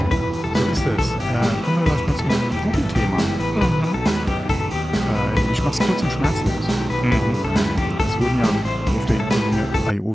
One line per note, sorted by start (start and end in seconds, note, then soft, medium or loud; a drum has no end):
0.00 0.10 G3 medium
0.00 0.11 A3 medium
0.00 0.12 D4 medium
0.00 0.11 G4 medium
0.00 0.11 B4 medium
0.00 floor tom medium
0.11 0.30 E1 medium
0.11 0.44 E3 medium
0.11 0.44 G3 medium
0.11 0.44 B3 medium
0.11 0.42 E4 medium
0.11 0.42 B4 medium
0.11 kick loud
0.11 closed hi-hat medium
0.33 closed hi-hat medium
0.43 0.54 E1 medium
0.43 0.77 G3 soft
0.43 0.77 B3 soft
0.43 0.77 E4 medium
0.43 0.55 A4 medium
0.55 0.74 F#1 medium
0.55 0.77 B4 medium
0.55 snare loud
0.55 closed hi-hat medium
0.76 0.96 G1 medium
0.76 1.18 E3 medium
0.76 1.19 G3 medium
0.76 1.21 B3 medium
0.76 1.21 E4 medium
0.76 0.98 G4 medium
0.76 kick medium
0.76 closed hi-hat medium
0.98 1.17 B1 medium
0.98 1.20 A4 medium
0.98 kick medium
0.98 closed hi-hat medium
1.19 1.58 G1 medium
1.19 1.40 E3 medium
1.19 1.41 G3 medium
1.19 1.42 B3 medium
1.19 1.43 E4 medium
1.19 1.62 G4 medium
1.19 closed hi-hat medium
1.41 1.85 E3 medium
1.41 1.85 G3 medium
1.41 1.87 B3 medium
1.41 1.86 E4 medium
1.41 snare medium
1.41 closed hi-hat medium
1.64 1.85 B4 medium
1.64 closed hi-hat soft
1.86 2.38 E1 medium
1.86 2.19 E3 medium
1.86 2.19 G3 medium
1.86 2.19 B3 medium
1.86 2.17 E4 medium
1.86 2.17 B4 medium
1.86 kick medium
1.86 closed hi-hat medium
2.08 kick medium
2.08 closed hi-hat medium
2.18 2.51 G3 soft
2.18 2.51 B3 soft
2.18 2.52 E4 soft
2.18 2.29 A4 medium
2.30 2.52 B4 medium
2.30 snare loud
2.30 closed hi-hat medium
2.50 2.71 E1 medium
2.50 2.93 E3 medium
2.50 2.94 G3 medium
2.50 2.96 B3 medium
2.50 2.96 E4 medium
2.50 2.73 G4 medium
2.50 closed hi-hat medium
2.73 2.93 G1 medium
2.73 2.95 A4 medium
2.73 kick medium
2.73 closed hi-hat medium
2.94 3.15 B1 medium
2.94 3.14 E3 medium
2.94 3.15 G3 medium
2.94 3.16 B3 medium
2.94 3.17 E4 medium
2.94 3.37 G4 medium
2.94 kick medium
2.94 snare soft
2.94 closed hi-hat medium
3.15 3.36 F#1 medium
3.15 3.60 E3 medium
3.15 3.61 G3 medium
3.15 3.62 B3 medium
3.15 3.62 E4 medium
3.15 snare medium
3.15 closed hi-hat medium
3.39 3.58 A1 medium
3.39 3.60 B4 medium
3.39 closed hi-hat medium
3.60 3.80 B1 loud
3.60 3.94 B2 medium
3.60 3.94 D#3 medium
3.60 3.95 F#3 medium
3.60 3.94 B3 medium
3.60 3.93 D#4 medium
3.60 3.92 B4 medium
3.60 kick loud
3.60 closed hi-hat medium
3.84 closed hi-hat medium
3.94 4.04 B1 medium
3.94 4.27 F#3 soft
3.94 4.27 B3 soft
3.94 4.27 D#4 soft
3.94 4.06 A4 medium
4.05 4.24 D#2 medium
4.05 4.27 B4 medium
4.05 snare loud
4.05 closed hi-hat medium
4.27 4.46 F#2 medium
4.27 4.68 D#3 medium
4.27 4.70 F#3 medium
4.27 4.70 B3 medium
4.27 4.71 D#4 medium
4.27 4.49 G4 medium
4.27 kick medium
4.27 closed hi-hat medium
4.49 4.68 F#1 medium
4.49 4.71 A4 medium
4.49 kick medium
4.49 closed hi-hat medium
4.70 4.96 D#2 medium
4.70 4.91 D#3 medium
4.70 4.92 F#3 medium
4.70 4.93 B3 medium
4.70 4.93 D#4 medium
4.70 5.12 G4 medium
4.70 closed hi-hat medium
4.92 5.12 B1 medium
4.92 5.35 D#3 medium
4.92 5.36 F#3 medium
4.92 5.37 B3 medium
4.92 5.36 D#4 medium
4.92 snare medium
4.92 closed hi-hat medium
5.15 5.34 B1 medium
5.15 5.35 B4 medium
5.15 closed hi-hat medium
5.36 5.89 B1 medium
5.36 5.69 B2 medium
5.36 5.70 D#3 medium
5.36 5.70 F#3 medium
5.36 5.69 B3 medium
5.36 5.68 D#4 medium
5.36 5.69 B4 medium
5.36 kick medium
5.36 closed hi-hat medium
5.58 kick medium
5.58 closed hi-hat medium
5.69 6.02 F#3 soft
5.69 6.03 B3 soft
5.69 6.02 D#4 soft
5.69 5.80 A4 medium
5.80 6.02 B4 medium
5.80 snare loud
5.80 closed hi-hat medium
6.02 6.21 B1 medium
6.02 6.44 D#3 medium
6.02 6.46 F#3 medium
6.02 6.47 B3 medium
6.02 6.48 D#4 medium
6.02 6.24 G4 medium
6.02 closed hi-hat medium
6.24 6.43 F#1 medium
6.24 6.46 A4 medium
6.24 kick medium
6.24 closed hi-hat medium
6.45 6.65 A1 medium
6.45 6.66 D#3 medium
6.45 6.68 F#3 medium
6.45 6.68 B3 medium
6.45 6.69 D#4 medium
6.45 6.87 G4 medium
6.45 kick medium
6.45 snare soft
6.45 closed hi-hat medium
6.67 6.87 B1 medium
6.67 7.10 D#3 medium
6.67 7.11 F#3 medium
6.67 7.11 B3 medium
6.67 7.12 D#4 medium
6.67 snare medium
6.67 closed hi-hat medium
6.90 7.09 B1 medium
6.90 7.10 B4 medium
6.90 closed hi-hat medium
7.10 7.30 C2 medium
7.10 7.44 C3 medium
7.10 7.45 G3 medium
7.10 7.44 A3 medium
7.10 7.42 E4 medium
7.10 7.43 B4 medium
7.10 kick loud
7.10 closed hi-hat medium
7.34 closed hi-hat medium
7.43 7.54 C2 medium
7.43 7.76 G3 soft
7.43 7.77 A3 soft
7.43 7.77 E4 soft
7.43 7.56 A4 medium
7.55 7.74 D2 medium
7.55 7.77 B4 medium
7.55 snare loud
7.55 closed hi-hat medium
7.76 7.96 E2 medium
7.76 8.19 C3 medium
7.76 8.21 G3 medium
7.76 8.21 A3 medium
7.76 8.22 E4 medium
7.76 7.99 G4 medium
7.76 kick medium
7.76 closed hi-hat medium
8.00 8.18 G1 medium
8.00 8.21 A4 medium
8.00 kick medium
8.00 closed hi-hat medium
8.20 8.39 C2 medium
8.20 8.41 C3 medium
8.20 8.42 G3 medium
8.20 8.43 A3 medium
8.20 8.63 G4 medium
8.20 closed hi-hat medium
8.24 8.44 E4 medium
8.42 8.62 A1 medium
8.42 8.85 C3 medium
8.42 8.86 G3 medium
8.42 8.86 A3 medium
8.42 8.87 E4 medium
8.42 snare medium
8.42 closed hi-hat medium
8.65 8.84 A1 medium
8.65 8.88 C5 medium
8.65 closed hi-hat medium
8.86 9.39 C2 medium
8.86 9.19 C3 medium
8.86 9.20 G3 medium
8.86 9.19 A3 medium
8.86 9.18 E4 medium
8.86 9.18 B4 medium
8.86 kick loud
8.86 closed hi-hat medium
9.09 kick medium
9.09 closed hi-hat medium
9.19 9.51 G3 soft
9.19 9.52 A3 soft
9.19 9.52 E4 medium
9.19 9.30 A4 medium
9.30 9.53 B4 medium
9.30 snare loud
9.30 closed hi-hat medium
9.51 9.71 C2 medium
9.51 9.91 C3 medium
9.51 9.91 G3 medium
9.51 9.91 A3 medium
9.51 9.91 E4 medium
9.51 9.74 G4 medium
9.51 closed hi-hat medium
9.74 9.91 G1 medium
9.74 9.91 A4 medium
9.74 kick medium
9.74 closed hi-hat medium